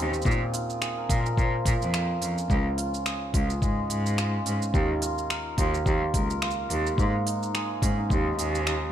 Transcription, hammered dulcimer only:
0.00 0.30 G#2 medium
0.00 4.60 D#3 medium
0.00 0.30 G#3 medium
0.00 2.02 A#3 medium
0.00 2.28 C4 medium
0.00 3.46 D#4 medium
0.00 0.53 F4 medium
0.00 0.81 G#4 medium
0.26 2.55 A#2 medium
0.54 1.09 F4 medium
0.82 3.05 G#4 medium
0.97 1.65 A#4 medium
1.10 1.94 F4 medium
1.38 8.91 F3 medium
1.66 4.49 A#4 medium
1.94 2.77 F4 medium
2.22 4.46 C#4 medium
2.50 4.79 C#3 medium
2.78 3.33 F4 medium
3.06 3.90 G#4 medium
3.34 4.18 F4 medium
3.62 4.79 G#3 medium
3.90 6.93 G#4 medium
4.18 5.02 F4 medium
4.46 7.82 C#4 medium
4.74 8.91 D#3 medium
5.02 5.58 F4 medium
5.30 6.14 A#4 medium
5.58 6.42 F4 medium
5.86 6.70 A#3 medium
6.14 8.91 A#4 medium
6.42 8.91 F4 medium
6.70 8.91 A#3 medium
6.98 8.91 G#2 medium
7.26 7.98 D#4 medium
7.54 8.38 G#4 medium
7.82 8.91 C#4 medium
7.98 8.66 D#4 medium
8.10 8.91 G#3 medium
8.38 8.91 G#4 medium
8.66 8.91 D#4 medium

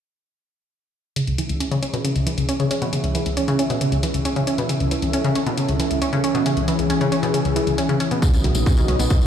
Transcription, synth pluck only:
1.16 1.19 C#3 medium
1.27 1.32 C#2 medium
1.38 1.41 E3 medium
1.49 1.52 C#2 medium
1.60 1.65 C#4 medium
1.71 1.76 C#3 loud
1.82 1.85 C#4 medium
1.93 2.01 B2 loud
2.05 2.08 C#3 medium
2.16 2.21 C#2 medium
2.27 2.30 E3 medium
2.38 2.41 C#2 medium
2.49 2.54 C#4 medium
2.60 2.65 C#3 medium
2.71 2.74 C#4 medium
2.82 2.89 B2 loud
2.93 2.96 C#3 medium
3.04 3.09 C#2 medium
3.15 3.18 E3 medium
3.26 3.29 C#2 medium
3.37 3.42 C#4 medium
3.48 3.53 C#3 loud
3.59 3.62 C#4 medium
3.70 3.77 B2 loud
3.81 3.84 C#3 medium
3.92 3.97 C#2 medium
4.03 4.06 E3 medium
4.14 4.17 C#2 medium
4.25 4.30 C#4 medium
4.36 4.41 C#3 loud
4.47 4.50 C#4 medium
4.58 4.66 B2 loud
4.69 4.72 C#3 medium
4.81 4.85 C#2 medium
4.92 4.94 E3 medium
5.03 5.05 C#2 medium
5.14 5.18 C#4 medium
5.25 5.29 C#3 loud
5.36 5.38 C#4 medium
5.47 5.54 B2 loud
5.58 5.61 C#3 medium
5.69 5.74 C#2 medium
5.80 5.83 E3 medium
5.91 5.94 C#2 medium
6.02 6.07 C#4 medium
6.13 6.18 C#3 loud
6.24 6.27 C#4 medium
6.35 6.42 B2 loud
6.46 6.49 C#3 medium
6.57 6.62 C#2 medium
6.68 6.71 E3 medium
6.79 6.82 C#2 medium
6.90 6.95 C#4 medium
7.01 7.06 C#3 loud
7.12 7.15 C#4 medium
7.23 7.30 B2 loud
7.34 7.37 C#3 medium
7.45 7.50 C#2 medium
7.56 7.59 E3 medium
7.67 7.70 C#2 medium
7.78 7.83 C#4 medium
7.89 7.94 C#3 loud
8.00 8.03 C#4 medium
8.11 8.19 B2 loud
8.22 8.25 C#3 medium
8.33 8.38 C#2 medium
8.44 8.47 D#3 medium
8.55 8.58 C#2 medium
8.66 8.71 C#4 medium
8.77 8.82 C#3 loud
8.88 8.91 C#4 medium
8.99 9.07 B2 loud
9.10 9.13 C#3 medium
9.22 9.26 C#2 medium

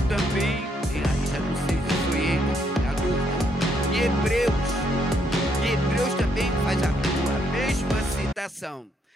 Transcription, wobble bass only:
0.09 0.29 C#2 loud
0.30 0.50 C#2 loud
0.95 1.03 D2 loud
1.05 1.36 F#1 medium
1.38 1.82 F#1 loud
1.82 2.00 F1 loud
2.02 2.21 C#2 loud
2.23 2.53 C#2 loud
2.76 3.07 F#1 loud
3.09 3.53 F#1 loud
3.53 3.71 F1 loud
3.73 3.93 C#2 loud
3.95 4.25 C#2 loud
4.48 4.79 F#1 loud
4.80 5.43 F#1 loud
5.45 5.64 C#2 loud
5.66 5.96 C#2 loud
6.19 6.50 F#1 loud
6.52 7.36 C#2 loud
7.38 7.89 F#1 loud
7.90 8.21 C#2 loud
8.23 8.33 C#2 loud

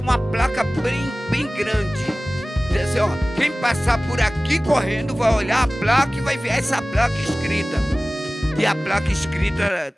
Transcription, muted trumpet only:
0.46 0.80 C5 medium
0.79 1.46 A#4 loud
1.44 1.96 D#5 loud
1.95 2.45 C5 loud
2.44 2.77 D#5 loud
2.76 3.10 G#4 loud
3.08 3.42 A#4 medium
3.41 3.76 C5 loud
3.74 5.02 G#4 medium
5.69 5.83 C5 medium
6.01 6.60 A#4 medium
6.59 6.67 C5 medium
6.66 7.96 C#5 loud
7.95 8.54 D#5 loud
8.53 8.61 B4 medium
8.59 9.12 C5 loud
9.10 9.69 A#4 medium

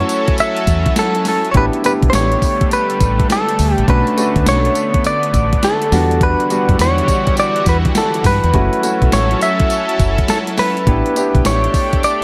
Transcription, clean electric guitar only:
0.00 0.36 C#5 loud
0.40 0.94 E5 loud
0.99 1.27 A4 loud
1.28 1.51 A4 medium
1.51 1.56 C#5 medium
1.57 1.65 B4 loud
1.86 1.92 B4 medium
2.10 2.14 C5 medium
2.15 2.68 C#5 loud
2.73 3.27 B4 loud
3.32 3.73 A4 loud
3.73 3.85 G4 loud
3.90 4.48 B4 loud
4.49 5.06 C#5 loud
5.07 5.66 D5 loud
5.64 6.24 A4 loud
6.23 6.76 B4 loud
6.81 7.35 C#5 loud
7.40 7.69 D5 loud
7.69 7.76 B4 loud
7.98 8.24 A4 loud
8.26 9.13 B4 medium
9.13 9.42 C#5 loud
9.43 10.29 E5 loud
10.30 10.38 A4 medium
10.59 11.46 B4 loud
11.46 12.04 C#5 loud
12.04 12.23 D5 loud

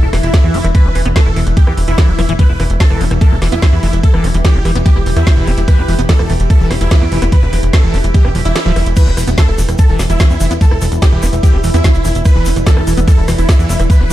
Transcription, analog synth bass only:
0.03 0.10 E1 medium
0.13 0.20 E1 loud
0.23 0.31 E1 loud
0.44 0.51 E2 medium
0.54 0.62 F1 loud
0.64 0.72 E1 medium
0.85 0.92 E1 medium
0.95 1.03 E1 loud
1.06 1.13 E1 medium
1.26 1.33 E1 medium
1.36 1.44 E1 loud
1.47 1.54 E1 medium
1.67 1.75 E1 medium
1.77 1.85 E1 loud
1.88 1.95 E1 medium
2.08 2.16 E1 medium
2.19 2.26 E1 loud
2.29 2.36 E1 medium
2.49 2.57 E1 medium
2.60 2.67 E1 loud
2.70 2.77 E1 medium
2.90 2.98 E1 medium
3.01 3.08 E1 loud
3.11 3.18 E1 medium
3.32 3.39 E1 medium
3.42 3.49 E1 loud
3.52 3.60 E1 medium
3.73 3.80 E2 medium
3.83 3.90 F1 loud
3.93 4.01 E1 medium
4.14 4.21 E1 medium
4.24 4.31 E1 loud
4.34 4.42 E1 medium
4.55 4.62 E1 medium
4.65 4.73 E1 medium
4.75 4.83 E1 medium
4.96 5.03 E1 medium
5.06 5.14 E1 loud
5.16 5.24 E2 loud
5.37 5.44 E1 medium
5.47 5.55 E1 loud
5.58 5.65 E1 medium
5.78 5.86 E1 medium
5.88 5.96 E1 loud
5.99 6.06 E1 loud
6.19 6.27 E1 medium
6.29 6.37 E1 loud
6.40 6.47 E1 medium
6.60 6.68 E1 medium
6.71 6.78 E1 loud
6.81 6.88 E1 loud
7.01 7.09 E2 medium
7.12 7.19 F1 loud
7.22 7.29 E1 medium
7.43 7.50 E1 medium
7.53 7.60 E1 loud
7.63 7.70 E1 medium
7.84 7.91 E1 medium
7.94 8.01 E1 loud
8.04 8.12 E1 medium
8.25 8.32 E1 medium
8.35 8.42 E1 loud
8.45 8.53 E1 medium
8.66 8.73 D1 medium
8.76 8.83 E1 loud
8.86 8.94 E1 medium
9.07 9.14 E1 medium
9.17 9.25 E1 loud
9.27 9.35 E1 medium
9.48 9.55 E1 medium
9.58 9.66 E1 loud
9.69 9.76 E1 medium
9.89 9.97 E1 medium
9.99 10.07 E1 loud
10.10 10.17 E1 loud
10.30 10.38 E2 medium
10.41 10.48 F1 loud
10.51 10.58 E1 medium
10.71 10.79 E1 medium
10.82 10.89 E1 loud
10.92 10.99 E1 medium
11.12 11.20 E1 medium
11.23 11.30 E1 loud
11.33 11.40 E1 medium
11.54 11.61 E1 medium
11.64 11.71 E1 loud
11.74 11.81 E2 medium
11.95 12.02 E1 medium
12.05 12.12 E1 loud
12.15 12.23 E1 medium
12.36 12.43 E1 medium
12.46 12.53 E1 loud
12.56 12.64 E1 loud
12.77 12.84 E1 medium
12.87 12.94 E1 loud
12.97 13.05 E1 medium
13.18 13.25 E1 medium
13.28 13.36 E1 loud
13.38 13.46 E1 medium
13.59 13.66 E2 medium
13.69 13.77 F1 loud
13.80 13.87 E1 medium
14.00 14.07 E1 medium

